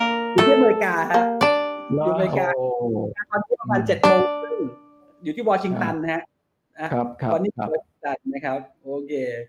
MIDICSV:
0, 0, Header, 1, 3, 480
1, 0, Start_track
1, 0, Tempo, 1010101
1, 669, Time_signature, 2, 2, 24, 8
1, 669, Tempo, 1188119
1, 1149, Tempo, 1442308
1, 1629, Tempo, 1542416
1, 2109, Tempo, 1466993
1, 3363, End_track
2, 0, Start_track
2, 0, Title_t, "Koto"
2, 0, Program_c, 0, 107
2, 0, Note_on_c, 0, 70, 82
2, 0, Note_on_c, 0, 74, 88
2, 180, Note_on_c, 0, 69, 79
2, 209, Note_off_c, 0, 70, 0
2, 423, Note_off_c, 0, 69, 0
2, 423, Note_on_c, 0, 68, 79
2, 480, Note_off_c, 0, 68, 0
2, 480, Note_on_c, 0, 67, 79
2, 486, Note_off_c, 0, 74, 0
2, 670, Note_on_c, 0, 74, 67
2, 1022, Note_off_c, 0, 67, 0
2, 1366, Note_off_c, 0, 74, 0
2, 1632, Note_on_c, 0, 74, 59
2, 2760, Note_off_c, 0, 74, 0
2, 3363, End_track
3, 0, Start_track
3, 0, Title_t, "Shamisen"
3, 0, Program_c, 1, 106
3, 0, Note_on_c, 1, 58, 65
3, 171, Note_off_c, 1, 58, 0
3, 185, Note_on_c, 1, 57, 64
3, 526, Note_off_c, 1, 57, 0
3, 543, Note_on_c, 1, 58, 62
3, 660, Note_off_c, 1, 58, 0
3, 676, Note_on_c, 1, 62, 66
3, 1369, Note_off_c, 1, 62, 0
3, 1628, Note_on_c, 1, 62, 72
3, 2755, Note_off_c, 1, 62, 0
3, 3363, End_track
0, 0, End_of_file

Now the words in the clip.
อยู่ที่อเมริกาฮะอยู่อเมริกาตอนที่ประมาณเจ็ดโมงครึ่งอยู่ที่วอชิงตันนะฮะครับตอนนี้เปิดใจนะครับ โอเค